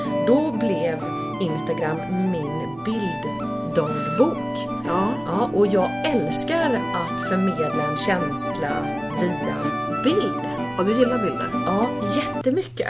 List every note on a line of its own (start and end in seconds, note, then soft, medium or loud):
0.04 0.36 G2 medium
0.04 0.37 D3 medium
0.04 0.35 G3 medium
0.04 0.37 A3 medium
0.04 0.36 B3 medium
0.04 0.37 D4 medium
0.04 0.09 C#6 medium
0.08 0.40 B5 medium
0.36 0.51 G3 soft
0.36 0.52 A3 medium
0.36 0.52 B3 soft
0.36 0.51 D4 soft
0.36 0.52 A5 medium
0.52 0.86 G2 soft
0.52 0.85 D3 soft
0.52 0.85 G3 soft
0.52 0.84 A3 medium
0.52 0.85 B3 medium
0.52 0.83 D4 soft
0.52 0.86 A5 medium
0.52 0.57 B5 medium
0.84 1.00 G3 soft
0.84 1.00 A3 soft
0.84 1.00 B3 soft
0.84 1.00 D4 soft
0.84 1.01 G5 medium
1.00 1.32 D2 medium
1.00 1.33 A2 medium
1.00 1.32 E3 medium
1.00 1.32 A3 medium
1.00 1.33 D4 medium
1.00 1.33 F#4 medium
1.00 1.35 D6 loud
1.00 1.04 E6 loud
1.33 1.48 E3 soft
1.33 1.48 A3 soft
1.33 1.47 D4 medium
1.33 1.47 F#4 soft
1.33 1.46 C6 medium
1.46 1.81 D2 soft
1.46 1.81 A2 soft
1.46 1.81 E3 medium
1.46 1.81 A3 soft
1.46 1.80 D4 soft
1.46 1.80 F#4 medium
1.46 1.60 B5 medium
1.58 1.72 C6 medium
1.70 1.82 B5 medium
1.80 1.95 E3 soft
1.80 1.96 A3 soft
1.80 1.96 D4 soft
1.80 1.96 F#4 medium
1.80 1.96 A5 medium
1.95 2.27 E3 medium
1.95 2.29 G3 medium
1.95 2.30 B3 medium
1.95 2.31 G4 medium
1.95 2.11 G5 medium
2.12 2.28 G5 medium
2.26 2.44 E3 soft
2.26 2.44 G3 soft
2.26 2.44 B3 soft
2.26 2.45 A5 medium
2.31 2.43 G4 medium
2.43 2.78 E3 soft
2.43 2.79 G3 soft
2.43 2.78 B3 soft
2.43 2.77 G4 medium
2.43 2.76 B5 medium
2.43 2.48 C#6 medium
2.77 2.91 G3 soft
2.77 2.92 B3 soft
2.77 2.92 G4 soft
2.77 2.93 D6 medium
2.92 3.22 G3 medium
2.92 3.24 A3 medium
2.92 3.24 B3 medium
2.92 3.26 D4 medium
2.92 3.25 A5 medium
3.23 3.39 G3 soft
3.23 3.40 A3 soft
3.23 3.39 B3 soft
3.23 3.38 D4 medium
3.23 3.41 B5 medium
3.40 3.73 G3 soft
3.40 3.74 A3 soft
3.40 3.72 B3 soft
3.40 3.71 D4 soft
3.40 3.70 D6 medium
3.40 3.45 E6 medium
3.71 3.86 A3 soft
3.71 3.87 B3 soft
3.71 3.87 D4 medium
3.71 3.88 D6 medium
3.87 4.18 G3 medium
3.87 4.20 A3 medium
3.87 4.21 B3 medium
3.87 4.22 D4 medium
3.87 4.21 E6 loud
4.19 4.35 G3 soft
4.19 4.35 A3 soft
4.19 4.34 B3 medium
4.19 4.33 D4 soft
4.19 4.36 D6 medium
4.35 4.69 G3 soft
4.35 4.68 A3 soft
4.35 4.68 B3 medium
4.35 4.68 D4 medium
4.35 4.67 B5 medium
4.35 4.39 C#6 medium
4.67 4.83 A3 soft
4.67 4.84 B3 soft
4.67 4.84 D4 medium
4.67 4.82 D6 medium
4.83 5.16 D2 medium
4.83 5.16 A2 medium
4.83 5.15 E3 medium
4.83 5.15 A3 medium
4.83 5.16 D4 medium
4.83 5.17 F#4 medium
4.83 4.88 B5 medium
4.87 5.17 A5 medium
5.16 5.31 E3 soft
5.16 5.31 A3 medium
5.16 5.31 D4 soft
5.16 5.31 F#4 soft
5.16 5.33 B5 medium
5.31 5.65 D2 soft
5.31 5.65 A2 soft
5.31 5.65 E3 soft
5.31 5.65 A3 medium
5.31 5.64 D4 medium
5.31 5.63 F#4 soft
5.31 5.49 D6 medium
5.64 5.79 E3 soft
5.64 5.80 A3 soft
5.64 5.80 D4 medium
5.64 5.79 F#4 medium
5.79 6.11 G3 medium
5.79 6.12 B3 medium
5.79 6.12 D4 medium
5.79 6.13 G4 medium
5.79 6.41 G5 loud
6.11 6.27 G3 soft
6.11 6.27 B3 soft
6.11 6.27 D4 medium
6.11 6.26 G4 soft
6.28 6.74 G3 medium
6.28 6.61 B3 medium
6.28 6.59 D4 medium
6.28 6.59 G4 medium
6.59 6.74 B3 soft
6.59 6.75 D4 soft
6.59 6.75 G4 medium
6.59 6.74 A4 medium
6.59 6.77 A5 medium
6.74 6.83 E3 medium
6.74 6.84 G3 medium
6.74 6.84 B3 medium
6.74 6.82 G4 medium
6.74 7.06 B4 medium
6.74 7.09 B5 loud
6.84 7.01 G3 soft
6.84 7.00 B3 soft
6.84 6.99 G4 medium
7.00 7.08 G3 soft
7.00 7.09 B3 soft
7.00 7.08 G4 soft
7.08 7.22 E3 soft
7.08 7.23 G3 medium
7.08 7.24 B3 medium
7.08 7.24 G4 medium
7.08 7.24 D5 medium
7.08 7.24 D6 loud
7.23 7.32 E3 medium
7.23 7.32 G3 medium
7.23 7.32 B3 medium
7.23 7.31 G4 medium
7.23 7.53 E5 loud
7.23 7.56 E6 medium
7.23 7.28 F#6 medium
7.32 7.49 G3 soft
7.32 7.48 B3 soft
7.32 7.47 G4 soft
7.48 7.55 G3 soft
7.48 7.56 B3 medium
7.48 7.56 G4 medium
7.55 7.71 E3 medium
7.55 7.71 G3 medium
7.55 7.72 B3 medium
7.55 7.72 G4 medium
7.55 7.71 E5 medium
7.55 7.72 E6 medium
7.70 7.80 G3 medium
7.70 7.81 B3 medium
7.70 7.81 D4 medium
7.70 8.04 D5 loud
7.70 8.01 D6 loud
7.74 7.79 G4 medium
7.80 7.98 B3 soft
7.80 7.97 D4 soft
7.80 7.96 G4 soft
7.97 8.04 B3 soft
7.97 8.05 D4 medium
7.97 8.04 G4 medium
8.02 8.18 G3 medium
8.02 8.19 B3 medium
8.02 8.19 D4 medium
8.02 8.19 B4 medium
8.02 8.17 B5 medium
8.07 8.20 G4 medium
8.19 8.28 G3 medium
8.19 8.28 B3 medium
8.19 8.28 D4 medium
8.19 8.27 G4 medium
8.19 8.30 D5 medium
8.19 8.30 D6 medium
8.29 8.45 B3 soft
8.29 8.44 D4 medium
8.29 8.43 G4 soft
8.29 8.39 D6 medium
8.40 8.67 D5 medium
8.40 8.52 D6 medium
8.44 8.51 B3 soft
8.44 8.52 D4 medium
8.44 8.52 G4 medium
8.50 8.67 G3 medium
8.50 8.67 B3 medium
8.50 8.68 D4 medium
8.50 8.68 G4 medium
8.50 8.67 B5 medium
8.66 8.76 D2 medium
8.66 8.76 A2 medium
8.66 8.76 D3 medium
8.66 8.76 A3 medium
8.66 8.76 D4 medium
8.66 8.83 F#4 medium
8.66 8.75 F#4 medium
8.66 8.81 F#5 loud
8.76 8.93 D3 soft
8.76 8.93 A3 soft
8.76 8.92 D4 soft
8.76 8.92 F#4 soft
8.82 9.00 G4 medium
8.82 8.99 G5 medium
8.93 8.99 D3 soft
8.93 9.00 A3 soft
8.93 9.00 D4 soft
8.93 9.00 F#4 medium
8.98 9.15 D3 medium
8.98 9.15 A3 medium
8.98 9.15 A4 medium
8.98 9.12 A5 medium
9.02 9.16 D4 medium
9.02 9.16 F#4 soft
9.10 9.32 B4 medium
9.10 9.31 B5 loud
9.10 9.15 C#6 medium
9.16 9.24 D2 medium
9.16 9.24 A2 medium
9.16 9.24 D3 medium
9.16 9.24 A3 medium
9.16 9.24 D4 medium
9.16 9.23 F#4 medium
9.24 9.41 D3 soft
9.24 9.40 A3 soft
9.24 9.39 D4 soft
9.24 9.38 F#4 medium
9.30 9.47 A4 medium
9.30 9.46 A5 medium
9.40 9.46 D3 medium
9.40 9.46 A3 medium
9.40 9.47 D4 medium
9.40 9.47 F#4 soft
9.44 9.62 D3 medium
9.44 9.62 A3 medium
9.44 9.62 C5 medium
9.44 9.58 C6 medium
9.48 9.63 D4 medium
9.48 9.63 F#4 medium
9.58 9.71 D2 medium
9.58 9.96 D5 medium
9.58 9.90 D6 loud
9.58 9.63 E6 loud
9.63 9.71 A2 medium
9.63 9.71 D3 medium
9.63 9.71 A3 medium
9.63 9.70 D4 loud
9.63 9.69 F#4 medium
9.70 9.88 D3 soft
9.70 9.88 A3 soft
9.70 9.87 D4 medium
9.70 9.86 F#4 soft
9.87 9.94 D3 soft
9.87 9.95 A3 soft
9.87 9.95 D4 soft
9.87 9.95 F#4 soft
9.91 10.09 D3 medium
9.91 10.09 E5 medium
9.91 10.05 E6 medium
9.96 10.09 A3 medium
9.96 10.10 D4 medium
9.96 10.10 F#4 medium
10.05 10.18 D2 medium
10.05 10.39 D5 medium
10.05 10.40 D6 medium
10.05 10.10 E6 medium
10.10 10.18 A2 medium
10.10 10.19 D3 medium
10.10 10.19 A3 medium
10.10 10.18 D4 medium
10.10 10.17 F#4 medium
10.18 10.35 D3 soft
10.18 10.34 A3 soft
10.18 10.33 D4 soft
10.18 10.32 F#4 soft
10.33 10.40 D3 soft
10.33 10.41 A3 soft
10.33 10.42 D4 medium
10.33 10.42 F#4 medium
10.39 10.56 D3 medium
10.39 10.57 A3 medium
10.39 10.56 A4 medium
10.39 10.55 A5 medium
10.43 10.58 D4 medium
10.43 10.58 F#4 medium
10.54 10.66 E3 medium
10.54 10.66 G3 medium
10.54 10.91 B4 medium
10.54 10.59 C#6 loud
10.58 10.66 B3 medium
10.58 10.64 G4 medium
10.58 10.86 B5 loud
10.66 10.83 G3 soft
10.66 10.82 B3 medium
10.66 10.80 G4 soft
10.81 10.89 G3 soft
10.81 10.90 B3 soft
10.81 10.90 G4 soft
10.86 11.03 E3 soft
10.86 11.03 G3 medium
10.86 11.05 D5 medium
10.86 11.03 D6 medium
10.91 11.04 B3 medium
10.91 11.05 G4 medium
11.02 11.13 E3 medium
11.02 11.14 G3 medium
11.02 11.14 B3 medium
11.02 11.12 G4 medium
11.02 11.35 E5 medium
11.02 11.35 E6 loud
11.02 11.06 F#6 loud
11.13 11.31 G3 soft
11.13 11.29 B3 medium
11.13 11.28 G4 medium
11.29 11.38 G3 soft
11.29 11.38 B3 medium
11.29 11.37 G4 medium
11.35 11.51 E3 medium
11.35 11.51 G3 medium
11.35 11.53 E5 medium
11.35 11.50 E6 medium
11.39 11.51 B3 medium
11.39 11.53 G4 medium
11.51 11.61 G3 medium
11.51 11.61 B3 medium
11.51 11.62 D4 medium
11.51 11.61 G4 medium
11.51 11.83 D5 medium
11.51 11.85 D6 loud
11.62 11.79 B3 soft
11.62 11.78 D4 soft
11.62 11.77 G4 medium
11.78 11.85 B3 soft
11.78 11.86 D4 medium
11.78 11.85 G4 medium
11.83 11.99 G3 medium
11.83 12.00 B3 medium
11.83 12.00 D4 medium
11.83 12.01 B4 medium
11.83 12.02 B5 medium
11.88 12.01 G4 medium
12.00 12.09 G3 medium
12.00 12.09 B3 medium
12.00 12.09 D4 medium
12.00 12.08 G4 medium
12.00 12.32 D5 medium
12.00 12.35 D6 medium
12.09 12.26 B3 soft
12.09 12.25 D4 medium
12.09 12.24 G4 medium
12.26 12.32 B3 soft
12.26 12.33 D4 soft
12.26 12.33 G4 medium
12.32 12.41 G3 medium
12.32 12.41 B3 medium
12.32 12.41 D4 medium
12.32 12.41 G4 medium
12.32 12.41 A4 medium
12.32 12.41 A5 medium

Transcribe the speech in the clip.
då blev Instagram min bilddagbok. Ja. Ja, och jag älskar att förmedla en känsla via bild. ja, du gillar bilder. Ja, jättemycket.